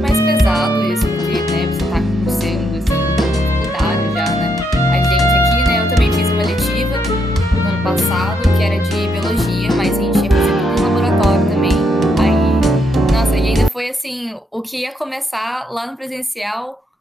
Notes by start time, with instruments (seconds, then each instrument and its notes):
0.08 upright bass A2, hollow-body jazz guitar D3 A3 C4 F4, saxophone section D#5, kick, ride
0.39 kick, ride
0.44 saxophone section D5
0.55 hollow-body jazz guitar D3 A3 C4 F4, hi-hat pedal
0.89 saxophone section A#4
1.01 upright bass D#2, hollow-body jazz guitar D#3 F#3 C#4 F4, saxophone section G#4, kick, ride
1.18 snare
1.33 snare
1.48 hollow-body jazz guitar D#3 F#3 C#4 F4, hi-hat pedal, ride
1.79 upright bass D#2, grand piano F#3 B3 E4 G#4, ride
1.95 upright bass G#1, hollow-body jazz guitar G#2 F#3 C4 E4, kick
2.26 grand piano F#3 B3 E4 B4
2.41 hollow-body jazz guitar G#2 F#3 C4 E4, hi-hat pedal, ride
2.87 upright bass C#2, hollow-body jazz guitar C#3 F3 A#3 D#4, saxophone section C#5, kick, ride
3.18 grand piano F3 A#3 D#4 G4, saxophone section C5, snare, ride
3.33 hollow-body jazz guitar C#3 F3 A#3 D#4, hi-hat pedal
3.64 saxophone section C#5, muted upright bass stroke, ride
3.79 upright bass G#1, hollow-body jazz guitar C#3 F3 A#3 D#4, grand piano F3 A#3 D#4 G4, saxophone section C#5, kick, ride
4.15 saxophone section F5
4.26 hollow-body jazz guitar C#3 F3 A#3 D#4, hi-hat pedal, ride
4.58 saxophone section D#5, muted upright bass stroke, ride
4.72 upright bass C2, hollow-body jazz guitar C3 F3 A#3 D#4, saxophone section F5, kick, ride
5.04 ride
5.19 hollow-body jazz guitar C3 F3 A#3 D#4, hi-hat pedal, ride
5.51 ride
5.66 upright bass F2, hollow-body jazz guitar F3 C#4 D#4 A4, kick, ride
5.97 grand piano D#3 G#3 C#4 F4, saxophone section G#4, kick, ride
6.12 hollow-body jazz guitar F3 C#4 D#4 A4, hi-hat pedal
6.44 saxophone section B4, snare, ride
6.58 upright bass A#1, hollow-body jazz guitar A#2 G3 C4 D4, saxophone section C5, kick, ride
6.93 saxophone section A#4
7.04 hollow-body jazz guitar A#2 G3 C4 D4, saxophone section A4, hi-hat pedal, ride
7.36 upright bass F2, saxophone section A#4, ride
7.51 upright bass F2, hollow-body jazz guitar A#2 G3 C4 D4, kick
7.55 saxophone section A#4
7.83 grand piano D3 G3 C4 F4, saxophone section C5
7.97 hollow-body jazz guitar A#2 G3 C4 D4, saxophone section A#4, hi-hat pedal, ride
8.31 saxophone section C5
8.44 upright bass F2, hollow-body jazz guitar F3 C4 D#4 G#4, grand piano F3 A#3 D#4 G4, kick, ride
8.78 saxophone section C5
8.91 hollow-body jazz guitar F3 C4 D#4 G#4, saxophone section G#4, hi-hat pedal, ride
9.22 saxophone section A#4, snare, ride
9.37 upright bass A#1, hollow-body jazz guitar A#2 G#3 C4 D4, snare
9.69 grand piano D3 G3 C4 F4, snare
9.84 hollow-body jazz guitar A#2 G#3 C4 D4, trombone section G#3 D4 F4 A#4, hi-hat pedal, high tom
10.15 trombone section F3 C4 D4 G#4, high tom
10.30 upright bass D#2, hollow-body jazz guitar D#3 G3 D4 F4, trombone section F3 A#3 D4 G4, kick, crash
10.61 trombone section G3 A#3 D4 F4
10.77 upright bass F#2, hollow-body jazz guitar D#3 G3 D4 F4, kick, hi-hat pedal, ride
11.08 trombone section F3 G3 A#3 D#4
11.23 upright bass F2, hollow-body jazz guitar D#3 G3 D4 F4, kick, ride
11.55 grand piano D3 G3 C4 F4, trombone section F3 A#3 D4 G4
11.70 upright bass D#2, hollow-body jazz guitar D#3 G3 D4 F4, kick, hi-hat pedal, ride
12.01 grand piano E3 A3 D4 F#4, ride
12.15 upright bass D2, hollow-body jazz guitar D3 A3, trombone section A3 C4 D4 E4, kick, ride
12.19 hollow-body jazz guitar C4 F#4
12.61 upright bass C2, hollow-body jazz guitar D3 A3 C4 F#4, trombone section F#3 A3 C4 D4, kick, hi-hat pedal, ride
12.94 trombone section D3 F#3 A3 C4, grand piano E3 A3 D4 F#4, ride
13.09 upright bass A1, hollow-body jazz guitar D3 A3 C4 F#4, kick, ride
13.55 upright bass F#1, hollow-body jazz guitar D3 A3 C4 F#4, trombone section F#3 C4 D4 A4, kick, hi-hat pedal, ride